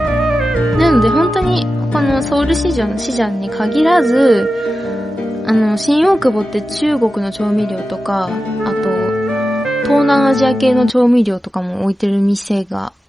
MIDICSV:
0, 0, Header, 1, 4, 480
1, 0, Start_track
1, 0, Key_signature, -3, "minor"
1, 0, Tempo, 684151
1, 41, Time_signature, 4, 2, 24, 8
1, 7646, End_track
2, 0, Start_track
2, 0, Title_t, "Clarinet"
2, 0, Program_c, 0, 71
2, 53, Note_on_c, 0, 74, 87
2, 134, Note_on_c, 0, 75, 100
2, 144, Note_off_c, 0, 74, 0
2, 208, Note_on_c, 0, 74, 89
2, 218, Note_off_c, 0, 75, 0
2, 282, Note_on_c, 0, 72, 88
2, 292, Note_off_c, 0, 74, 0
2, 384, Note_on_c, 0, 70, 82
2, 395, Note_off_c, 0, 72, 0
2, 527, Note_on_c, 0, 68, 88
2, 537, Note_off_c, 0, 70, 0
2, 1001, Note_off_c, 0, 68, 0
2, 2431, Note_on_c, 0, 70, 80
2, 3605, Note_off_c, 0, 70, 0
2, 6028, Note_on_c, 0, 69, 78
2, 6513, Note_on_c, 0, 74, 81
2, 6524, Note_off_c, 0, 69, 0
2, 6757, Note_off_c, 0, 74, 0
2, 6767, Note_on_c, 0, 72, 83
2, 6896, Note_on_c, 0, 71, 73
2, 6907, Note_off_c, 0, 72, 0
2, 7004, Note_on_c, 0, 69, 69
2, 7014, Note_off_c, 0, 71, 0
2, 7482, Note_off_c, 0, 69, 0
2, 7646, End_track
3, 0, Start_track
3, 0, Title_t, "Nylon-string guitar"
3, 0, Program_c, 1, 24
3, 44, Note_on_c, 1, 46, 65
3, 47, Note_on_c, 1, 53, 65
3, 50, Note_on_c, 1, 56, 59
3, 52, Note_on_c, 1, 62, 64
3, 364, Note_off_c, 1, 53, 0
3, 366, Note_off_c, 1, 56, 0
3, 366, Note_off_c, 1, 62, 0
3, 391, Note_on_c, 1, 53, 68
3, 396, Note_on_c, 1, 56, 69
3, 397, Note_on_c, 1, 62, 65
3, 497, Note_off_c, 1, 46, 0
3, 522, Note_on_c, 1, 41, 62
3, 716, Note_off_c, 1, 53, 0
3, 717, Note_off_c, 1, 56, 0
3, 719, Note_off_c, 1, 62, 0
3, 755, Note_on_c, 1, 53, 61
3, 759, Note_on_c, 1, 56, 68
3, 762, Note_on_c, 1, 62, 61
3, 897, Note_off_c, 1, 53, 0
3, 900, Note_off_c, 1, 56, 0
3, 901, Note_off_c, 1, 62, 0
3, 975, Note_off_c, 1, 41, 0
3, 999, Note_on_c, 1, 53, 55
3, 1000, Note_on_c, 1, 46, 58
3, 1003, Note_on_c, 1, 56, 53
3, 1005, Note_on_c, 1, 62, 59
3, 1318, Note_off_c, 1, 53, 0
3, 1321, Note_off_c, 1, 56, 0
3, 1322, Note_off_c, 1, 62, 0
3, 1343, Note_on_c, 1, 53, 63
3, 1347, Note_on_c, 1, 56, 72
3, 1349, Note_on_c, 1, 62, 68
3, 1454, Note_off_c, 1, 46, 0
3, 1477, Note_on_c, 1, 41, 64
3, 1671, Note_off_c, 1, 53, 0
3, 1671, Note_off_c, 1, 56, 0
3, 1673, Note_off_c, 1, 62, 0
3, 1704, Note_on_c, 1, 53, 62
3, 1707, Note_on_c, 1, 56, 62
3, 1711, Note_on_c, 1, 62, 73
3, 1911, Note_off_c, 1, 53, 0
3, 1912, Note_off_c, 1, 56, 0
3, 1915, Note_off_c, 1, 62, 0
3, 1932, Note_off_c, 1, 41, 0
3, 1951, Note_on_c, 1, 48, 58
3, 1954, Note_on_c, 1, 58, 47
3, 1956, Note_on_c, 1, 63, 45
3, 1957, Note_on_c, 1, 67, 53
3, 2036, Note_off_c, 1, 58, 0
3, 2036, Note_off_c, 1, 63, 0
3, 2037, Note_off_c, 1, 67, 0
3, 2083, Note_on_c, 1, 58, 49
3, 2084, Note_on_c, 1, 63, 46
3, 2086, Note_on_c, 1, 67, 53
3, 2161, Note_off_c, 1, 58, 0
3, 2161, Note_off_c, 1, 63, 0
3, 2162, Note_off_c, 1, 67, 0
3, 2186, Note_on_c, 1, 58, 39
3, 2190, Note_on_c, 1, 63, 45
3, 2193, Note_on_c, 1, 67, 43
3, 2409, Note_off_c, 1, 48, 0
3, 2434, Note_on_c, 1, 43, 54
3, 2512, Note_off_c, 1, 58, 0
3, 2513, Note_off_c, 1, 63, 0
3, 2516, Note_off_c, 1, 67, 0
3, 2557, Note_on_c, 1, 58, 48
3, 2561, Note_on_c, 1, 63, 49
3, 2565, Note_on_c, 1, 67, 52
3, 2878, Note_off_c, 1, 58, 0
3, 2880, Note_off_c, 1, 63, 0
3, 2880, Note_off_c, 1, 67, 0
3, 2890, Note_off_c, 1, 43, 0
3, 2913, Note_on_c, 1, 48, 49
3, 2915, Note_on_c, 1, 58, 38
3, 2916, Note_on_c, 1, 63, 40
3, 2920, Note_on_c, 1, 67, 47
3, 3236, Note_off_c, 1, 58, 0
3, 3237, Note_off_c, 1, 63, 0
3, 3238, Note_off_c, 1, 67, 0
3, 3261, Note_on_c, 1, 58, 53
3, 3264, Note_on_c, 1, 63, 55
3, 3267, Note_on_c, 1, 67, 53
3, 3370, Note_off_c, 1, 48, 0
3, 3394, Note_on_c, 1, 43, 54
3, 3590, Note_off_c, 1, 58, 0
3, 3591, Note_off_c, 1, 63, 0
3, 3592, Note_off_c, 1, 67, 0
3, 3629, Note_on_c, 1, 58, 47
3, 3632, Note_on_c, 1, 63, 43
3, 3633, Note_on_c, 1, 67, 51
3, 3851, Note_off_c, 1, 43, 0
3, 3853, Note_off_c, 1, 58, 0
3, 3854, Note_off_c, 1, 63, 0
3, 3855, Note_off_c, 1, 67, 0
3, 3880, Note_on_c, 1, 48, 56
3, 3882, Note_on_c, 1, 56, 43
3, 3885, Note_on_c, 1, 63, 47
3, 3888, Note_on_c, 1, 67, 44
3, 4103, Note_off_c, 1, 56, 0
3, 4105, Note_off_c, 1, 63, 0
3, 4107, Note_off_c, 1, 67, 0
3, 4225, Note_on_c, 1, 56, 50
3, 4230, Note_on_c, 1, 63, 45
3, 4233, Note_on_c, 1, 67, 57
3, 4335, Note_off_c, 1, 48, 0
3, 4358, Note_on_c, 1, 48, 54
3, 4433, Note_off_c, 1, 56, 0
3, 4434, Note_off_c, 1, 63, 0
3, 4436, Note_off_c, 1, 67, 0
3, 4488, Note_on_c, 1, 56, 53
3, 4492, Note_on_c, 1, 63, 47
3, 4494, Note_on_c, 1, 67, 59
3, 4684, Note_off_c, 1, 56, 0
3, 4686, Note_off_c, 1, 63, 0
3, 4686, Note_off_c, 1, 67, 0
3, 4703, Note_on_c, 1, 56, 45
3, 4707, Note_on_c, 1, 63, 50
3, 4708, Note_on_c, 1, 67, 47
3, 4792, Note_off_c, 1, 56, 0
3, 4793, Note_off_c, 1, 63, 0
3, 4794, Note_off_c, 1, 67, 0
3, 4814, Note_off_c, 1, 48, 0
3, 4836, Note_on_c, 1, 48, 46
3, 4837, Note_on_c, 1, 56, 38
3, 4839, Note_on_c, 1, 63, 41
3, 4842, Note_on_c, 1, 67, 45
3, 5158, Note_off_c, 1, 56, 0
3, 5160, Note_off_c, 1, 63, 0
3, 5161, Note_off_c, 1, 67, 0
3, 5183, Note_on_c, 1, 56, 51
3, 5187, Note_on_c, 1, 63, 53
3, 5187, Note_on_c, 1, 67, 51
3, 5293, Note_off_c, 1, 48, 0
3, 5321, Note_on_c, 1, 48, 61
3, 5392, Note_off_c, 1, 56, 0
3, 5393, Note_off_c, 1, 63, 0
3, 5394, Note_off_c, 1, 67, 0
3, 5448, Note_on_c, 1, 56, 52
3, 5451, Note_on_c, 1, 63, 50
3, 5457, Note_on_c, 1, 67, 62
3, 5765, Note_off_c, 1, 56, 0
3, 5766, Note_off_c, 1, 63, 0
3, 5770, Note_off_c, 1, 67, 0
3, 5776, Note_off_c, 1, 48, 0
3, 5802, Note_on_c, 1, 50, 62
3, 5804, Note_on_c, 1, 57, 51
3, 5806, Note_on_c, 1, 60, 48
3, 5809, Note_on_c, 1, 66, 53
3, 5872, Note_off_c, 1, 57, 0
3, 5875, Note_off_c, 1, 60, 0
3, 5876, Note_off_c, 1, 66, 0
3, 5928, Note_on_c, 1, 57, 52
3, 5931, Note_on_c, 1, 60, 50
3, 5933, Note_on_c, 1, 66, 51
3, 6125, Note_off_c, 1, 57, 0
3, 6127, Note_off_c, 1, 60, 0
3, 6127, Note_off_c, 1, 66, 0
3, 6144, Note_on_c, 1, 57, 46
3, 6149, Note_on_c, 1, 60, 51
3, 6150, Note_on_c, 1, 66, 53
3, 6257, Note_off_c, 1, 50, 0
3, 6282, Note_on_c, 1, 45, 60
3, 6474, Note_off_c, 1, 57, 0
3, 6475, Note_off_c, 1, 60, 0
3, 6476, Note_off_c, 1, 66, 0
3, 6516, Note_on_c, 1, 57, 44
3, 6521, Note_on_c, 1, 60, 47
3, 6524, Note_on_c, 1, 66, 53
3, 6737, Note_off_c, 1, 45, 0
3, 6744, Note_off_c, 1, 57, 0
3, 6745, Note_off_c, 1, 60, 0
3, 6747, Note_off_c, 1, 66, 0
3, 6764, Note_on_c, 1, 50, 53
3, 6892, Note_on_c, 1, 57, 47
3, 6897, Note_on_c, 1, 60, 45
3, 6899, Note_on_c, 1, 66, 58
3, 7088, Note_off_c, 1, 57, 0
3, 7090, Note_off_c, 1, 60, 0
3, 7091, Note_off_c, 1, 66, 0
3, 7110, Note_on_c, 1, 57, 51
3, 7113, Note_on_c, 1, 60, 50
3, 7114, Note_on_c, 1, 66, 52
3, 7218, Note_off_c, 1, 50, 0
3, 7241, Note_on_c, 1, 45, 57
3, 7437, Note_off_c, 1, 57, 0
3, 7438, Note_off_c, 1, 60, 0
3, 7439, Note_off_c, 1, 66, 0
3, 7478, Note_on_c, 1, 57, 47
3, 7480, Note_on_c, 1, 60, 46
3, 7482, Note_on_c, 1, 66, 53
3, 7634, Note_off_c, 1, 57, 0
3, 7634, Note_off_c, 1, 60, 0
3, 7636, Note_off_c, 1, 66, 0
3, 7646, Note_off_c, 1, 45, 0
3, 7646, End_track
4, 0, Start_track
4, 0, Title_t, "Upright bass"
4, 0, Program_c, 2, 32
4, 31, Note_on_c, 2, 34, 94
4, 340, Note_off_c, 2, 34, 0
4, 379, Note_on_c, 2, 46, 89
4, 490, Note_off_c, 2, 46, 0
4, 510, Note_on_c, 2, 34, 97
4, 717, Note_off_c, 2, 34, 0
4, 993, Note_on_c, 2, 46, 102
4, 1402, Note_off_c, 2, 46, 0
4, 1467, Note_on_c, 2, 38, 86
4, 1686, Note_off_c, 2, 38, 0
4, 1698, Note_on_c, 2, 36, 81
4, 1922, Note_off_c, 2, 36, 0
4, 7646, End_track
0, 0, End_of_file